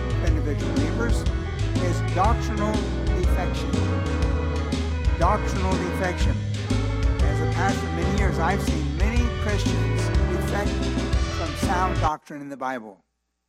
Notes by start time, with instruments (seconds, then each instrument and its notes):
Already playing: horn section G#3 D4 F#4, tonewheel organ B3
0.10 fingered electric bass G#1, tonewheel organ E4, ride
0.27 fingered electric bass G#1, tonewheel organ B3, kick, ride
0.46 tonewheel organ G#3
0.59 tonewheel organ E3 F#3 G#3 C#4 D4, snare, ride
0.76 fingered electric bass G#1, tonewheel organ F#4, snare, ride
0.96 tonewheel organ C#4
1.09 horn section G#3 D4 F#4, tonewheel organ B3, kick, ride
1.26 fingered electric bass E1, horn section G#3 D4 F#4, tonewheel organ E4, kick, ride
1.46 tonewheel organ G4
1.59 fingered electric bass G#1, tonewheel organ E4, snare, ride
1.75 fingered electric bass A1, horn section G#3 D4 F#4, tonewheel organ C#4, snare, ride
1.95 tonewheel organ F#4
2.08 snare, ride
2.12 tonewheel organ B4
2.24 fingered electric bass C#2, tonewheel organ E4 G#4, kick, snare, ride
2.57 tonewheel organ E3 F#3 G#3 D4, ride
2.74 fingered electric bass B1, snare, ride
3.06 horn section G#3 D4 F#4, kick, ride
3.23 fingered electric bass B1, tonewheel organ D3 G#3 A#3 C4, horn section A3 C#4 D#4, kick, ride
3.55 tonewheel organ D#3 A3 B3 C#4, ride
3.72 fingered electric bass F#2, horn section A3 C#4 D#4, snare, ride
3.77 tonewheel organ B4
3.92 tonewheel organ C#5
4.05 fingered electric bass D#2, tonewheel organ D#3 A3 B3 C#4, snare, ride
4.11 tonewheel organ B4
4.22 fingered electric bass D#2, kick, snare, ride
4.56 tonewheel organ G#4, ride
4.72 fingered electric bass D#2, snare, ride
4.91 tonewheel organ B4
5.04 horn section A3 C#4 D#4, kick, ride
5.20 fingered electric bass B1, tonewheel organ D#3 A3 B3 C#4, horn section A3 C#4 D#4, kick, ride
5.54 fingered electric bass D#2, snare, ride
5.70 fingered electric bass E2, tonewheel organ D#3 A3 B3 C#4, horn section A3 C#4 D#4, snare, ride
6.04 ride
6.20 fingered electric bass G#2, kick, ride
6.54 snare, ride
6.67 fingered electric bass G#1, tonewheel organ G#4, snare, ride
6.71 tonewheel organ C#4 A4
6.89 tonewheel organ C#4 A4
7.02 horn section A3 C#4 D#4, tonewheel organ C#4, kick, ride
7.06 tonewheel organ A4
7.19 fingered electric bass A1, horn section B3 C#4 G4, tonewheel organ B3 G4, kick, ride
7.38 tonewheel organ B3 G4
7.52 tonewheel organ B3 G4, snare, ride
7.67 fingered electric bass E2, horn section B3 C#4 G4, tonewheel organ F#4, snare, ride
7.71 tonewheel organ G4
8.01 fingered electric bass C#2, tonewheel organ G3 A3 B3 C#4, snare, ride
8.18 fingered electric bass C#2, kick, ride
8.50 ride
8.67 fingered electric bass C#2, snare, ride
8.98 horn section B3 C#4 G4, tonewheel organ A#4, kick, ride
9.03 tonewheel organ B4
9.16 fingered electric bass E1, horn section G#3 D4 F#4, tonewheel organ D5, kick, ride
9.49 fingered electric bass G#1, tonewheel organ B4, snare, ride
9.65 fingered electric bass A1, horn section G#3 D4 F#4, snare, ride
9.97 tonewheel organ F#3 G#3 D4 E4, ride
10.13 fingered electric bass C#2, tonewheel organ F#4, kick, snare, ride
10.18 tonewheel organ G4
10.48 tonewheel organ E4, snare, ride
10.65 fingered electric bass B1, snare
10.81 snare
10.96 horn section G#3 D4 F#4, snare
11.11 fingered electric bass E1, horn section G#3 D4 E4 F#4, tonewheel organ C#5, kick, crash
11.16 tonewheel organ D5
11.31 tonewheel organ E5
11.46 tonewheel organ D5, ride
11.62 fingered electric bass B1, tonewheel organ F#3 G#3 D4 E4 D5, horn section G#3 D4 E4 F#4, snare, ride
11.81 tonewheel organ E5
11.95 fingered electric bass G#1, tonewheel organ D5, snare, ride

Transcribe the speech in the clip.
for individual believers is doctrinal defection. Doctrinal defection as a pastor for many years, I've seen many Christians defect from sound doctrine in the Bible.